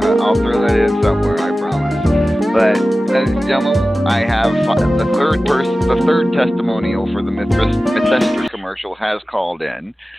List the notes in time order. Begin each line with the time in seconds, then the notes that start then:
Already playing: G#3 C4 D#4 G4 G#4
0.02 A#3 A#4, cross-stick, closed hi-hat
0.18 closed hi-hat
0.34 G#3 C4 D#4 G#4, muted clean electric guitar stroke, kick, closed hi-hat
0.53 G#3 C4 D#4 G#4 G5, closed hi-hat
0.69 kick, closed hi-hat
0.88 G#3, cross-stick, closed hi-hat
1.03 G#1, muted clean electric guitar stroke, kick, closed hi-hat
1.23 A#3, closed hi-hat
1.37 C4, cross-stick, closed hi-hat
1.57 closed hi-hat
1.67 G5
1.72 D2 F5, muted clean electric guitar stroke, cross-stick, closed hi-hat
1.91 D#4, closed hi-hat
2.03 D#2 G3 A#3 D4 F4 D5, kick, closed hi-hat, muted conga, low conga
2.24 closed hi-hat, muted conga
2.39 D4 A#4, closed hi-hat, high conga
2.58 G3 A#3 D4 G4, closed hi-hat, high conga
2.74 C4, cross-stick, closed hi-hat
2.92 closed hi-hat
3.07 G3 A#3 D4 G4 C5, muted clean electric guitar stroke, closed hi-hat
3.25 A#3, kick, closed hi-hat, low conga
3.36 C#5
3.42 D5, closed hi-hat
3.60 A#3, cross-stick, closed hi-hat, muted conga
3.74 G2, muted clean electric guitar stroke, kick, closed hi-hat, high conga
3.95 C4, closed hi-hat
4.08 cross-stick, closed hi-hat, high conga
4.28 kick, closed hi-hat, muted conga
4.43 D3 G3 A#3 F4 D#5, cross-stick, closed hi-hat, high conga
4.62 closed hi-hat, low conga
4.76 D2 F#3 A#3 C4 F4 C5, kick, closed hi-hat, muted conga, low conga
4.99 closed hi-hat
5.12 D4, closed hi-hat, high conga
5.30 F#3 A#3 C4 F#4, kick, closed hi-hat, high conga
5.45 A#3 A#4, cross-stick, closed hi-hat, muted conga
5.65 closed hi-hat
5.79 F#3 A#3 C4 F4, muted clean electric guitar stroke, kick, closed hi-hat
5.98 F3 A#3 C4 F4, closed hi-hat, low conga
6.05 F#3
6.35 C4
6.49 muted clean electric guitar stroke
6.68 A#3
6.81 D#2 F#3 A#3 C#4 F4
6.88 G3
7.19 muted clean electric guitar stroke
7.37 F4
7.48 G#1 C3 A#3 C4 D#4 F4 C5, kick, closed hi-hat, low conga
7.71 closed hi-hat, muted conga
7.85 C4 D#5, closed hi-hat, high conga
8.03 A#3 C4 D#4 F4, closed hi-hat, high conga
8.19 finger snap, snare, closed hi-hat, muted conga
8.38 closed hi-hat, muted conga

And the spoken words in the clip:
I'll throw that in somewhere. I promise. But, ladies and gentlemen, I have the third person, the third testimonial for the Mithras, Mythestra commercial has called in.